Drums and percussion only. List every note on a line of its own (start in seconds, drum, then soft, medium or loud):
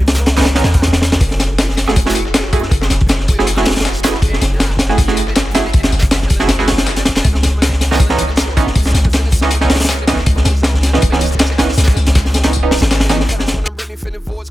0.08 snare loud
0.08 closed hi-hat medium
0.18 snare soft
0.26 snare loud
0.26 closed hi-hat medium
0.36 snare medium
0.36 closed hi-hat medium
0.41 snare medium
0.41 closed hi-hat medium
0.45 snare loud
0.45 closed hi-hat medium
0.55 snare loud
0.55 closed hi-hat medium
0.64 snare medium
0.64 closed hi-hat medium
0.74 kick medium
0.74 closed hi-hat medium
0.82 snare loud
0.82 closed hi-hat medium
0.93 snare loud
0.93 closed hi-hat medium
1.02 snare loud
1.02 closed hi-hat medium
1.12 snare loud
1.12 closed hi-hat medium
1.21 kick loud
1.21 closed hi-hat medium
1.21 tambourine medium
1.31 snare soft
1.40 snare medium
1.40 closed hi-hat medium
1.40 tambourine medium
1.58 snare loud
1.58 closed hi-hat medium
1.58 tambourine medium
1.69 snare soft
1.77 snare medium
1.77 closed hi-hat medium
1.77 tambourine medium
1.88 snare medium
1.96 kick loud
1.96 closed hi-hat medium
1.96 tambourine medium
2.06 snare medium
2.15 closed hi-hat medium
2.15 tambourine medium
2.25 snare soft
2.34 snare loud
2.34 closed hi-hat medium
2.34 tambourine medium
2.44 snare medium
2.53 kick loud
2.53 closed hi-hat medium
2.53 tambourine medium
2.63 snare soft
2.71 kick loud
2.71 closed hi-hat medium
2.71 tambourine medium
2.82 snare medium
2.90 snare soft
2.90 closed hi-hat medium
2.90 tambourine medium
3.01 kick medium
3.01 closed hi-hat soft
3.09 snare loud
3.09 closed hi-hat medium
3.09 tambourine medium
3.19 snare soft
3.28 kick medium
3.28 closed hi-hat medium
3.28 tambourine medium
3.39 snare medium
3.47 closed hi-hat medium
3.47 tambourine medium
3.57 snare soft
3.65 snare medium
3.65 closed hi-hat medium
3.65 open hi-hat medium
3.70 snare medium
3.70 closed hi-hat medium
3.76 snare medium
3.76 closed hi-hat medium
3.80 snare medium
3.80 closed hi-hat medium
3.85 snare loud
3.85 snare soft
3.85 closed hi-hat medium
3.85 tambourine medium
3.95 closed hi-hat soft
4.03 snare loud
4.03 closed hi-hat medium
4.03 tambourine medium
4.14 snare medium
4.14 snare soft
4.22 kick loud
4.22 closed hi-hat medium
4.22 tambourine medium
4.33 snare soft
4.41 snare medium
4.41 closed hi-hat medium
4.41 tambourine medium
4.60 snare loud
4.60 closed hi-hat medium
4.60 tambourine medium
4.70 snare soft
4.79 snare loud
4.79 closed hi-hat medium
4.79 tambourine medium
4.89 snare soft
4.98 kick loud
4.98 closed hi-hat medium
4.98 tambourine medium
5.08 snare medium
5.17 closed hi-hat medium
5.17 tambourine medium
5.27 snare soft
5.36 snare loud
5.36 closed hi-hat medium
5.36 tambourine medium
5.46 snare medium
5.54 snare loud
5.54 closed hi-hat medium
5.54 tambourine medium
5.65 snare soft
5.73 kick medium
5.73 closed hi-hat medium
5.73 tambourine medium
5.83 snare medium
5.83 snare loud
5.83 closed hi-hat medium
5.92 snare soft
5.92 tambourine medium
6.02 kick medium
6.02 closed hi-hat soft
6.02 closed hi-hat medium
6.11 snare loud
6.11 closed hi-hat medium
6.11 tambourine medium
6.22 snare soft
6.30 kick medium
6.30 closed hi-hat medium
6.30 tambourine medium
6.39 snare medium
6.49 snare loud
6.49 closed hi-hat medium
6.49 tambourine medium
6.59 snare soft
6.68 snare medium
6.68 closed hi-hat medium
6.68 open hi-hat medium
6.78 snare loud
6.78 closed hi-hat medium
6.87 snare loud
6.87 snare soft
6.87 tambourine medium
6.96 snare soft
6.96 closed hi-hat medium
6.96 closed hi-hat soft
7.05 snare medium
7.05 closed hi-hat medium
7.05 tambourine medium
7.16 snare medium
7.16 snare loud
7.16 closed hi-hat medium
7.24 kick loud
7.24 closed hi-hat medium
7.24 tambourine medium
7.35 snare soft
7.43 snare medium
7.43 closed hi-hat medium
7.43 tambourine medium
7.62 snare loud
7.62 closed hi-hat medium
7.62 tambourine medium
7.73 snare soft
7.81 snare medium
7.81 closed hi-hat medium
7.81 tambourine medium
7.91 snare medium
8.00 kick loud
8.00 closed hi-hat medium
8.00 tambourine medium
8.09 snare medium
8.18 closed hi-hat medium
8.18 tambourine medium
8.29 snare soft
8.37 snare loud
8.37 closed hi-hat loud
8.37 tambourine medium
8.48 snare medium
8.57 kick medium
8.57 closed hi-hat medium
8.57 tambourine medium
8.67 snare soft
8.75 kick loud
8.75 closed hi-hat medium
8.75 tambourine medium
8.86 snare medium
8.94 snare soft
8.94 closed hi-hat medium
8.94 tambourine medium
9.05 kick loud
9.05 closed hi-hat soft
9.13 snare loud
9.13 closed hi-hat medium
9.13 tambourine medium
9.23 snare soft
9.32 kick medium
9.32 closed hi-hat medium
9.32 tambourine medium
9.41 snare medium
9.51 closed hi-hat medium
9.51 tambourine medium
9.61 snare soft
9.70 snare medium
9.70 closed hi-hat medium
9.70 open hi-hat medium
9.74 snare medium
9.74 closed hi-hat medium
9.80 snare medium
9.80 closed hi-hat medium
9.84 snare medium
9.84 closed hi-hat medium
9.89 snare medium
9.89 snare loud
9.89 closed hi-hat medium
9.89 tambourine medium
9.99 closed hi-hat soft
10.07 snare loud
10.07 closed hi-hat medium
10.07 tambourine medium
10.18 snare soft
10.18 snare medium
10.26 kick loud
10.26 closed hi-hat medium
10.26 tambourine medium
10.37 snare soft
10.45 snare soft
10.45 closed hi-hat medium
10.45 tambourine medium
10.63 snare loud
10.63 closed hi-hat medium
10.63 tambourine medium
10.74 snare soft
10.83 snare medium
10.83 closed hi-hat medium
10.83 tambourine medium
10.94 snare medium
11.02 kick loud
11.02 closed hi-hat medium
11.02 tambourine medium
11.13 snare medium
11.21 closed hi-hat medium
11.21 tambourine medium
11.31 snare soft
11.39 snare loud
11.39 closed hi-hat medium
11.39 tambourine medium
11.50 snare medium
11.58 snare loud
11.58 closed hi-hat medium
11.58 tambourine medium
11.69 snare soft
11.78 snare medium
11.78 closed hi-hat medium
11.78 tambourine medium
11.88 kick loud
11.88 snare medium
11.88 closed hi-hat medium
11.96 snare soft
11.96 tambourine medium
12.06 snare soft
12.06 closed hi-hat medium
12.06 closed hi-hat soft
12.15 kick loud
12.15 snare loud
12.15 closed hi-hat medium
12.15 tambourine medium
12.25 snare soft
12.34 snare medium
12.34 closed hi-hat medium
12.34 tambourine medium
12.43 snare loud
12.43 closed hi-hat medium
12.53 tambourine medium
12.71 snare loud
12.71 closed hi-hat medium
12.71 open hi-hat medium
12.82 snare loud
12.82 closed hi-hat medium
12.91 snare loud
12.91 closed hi-hat medium
12.91 tambourine medium
13.00 snare loud
13.00 snare soft
13.00 closed hi-hat medium
13.09 snare loud
13.09 snare medium
13.09 closed hi-hat medium
13.09 tambourine medium
13.20 snare medium
13.29 closed hi-hat medium
13.39 snare soft
13.48 snare medium
13.48 closed hi-hat medium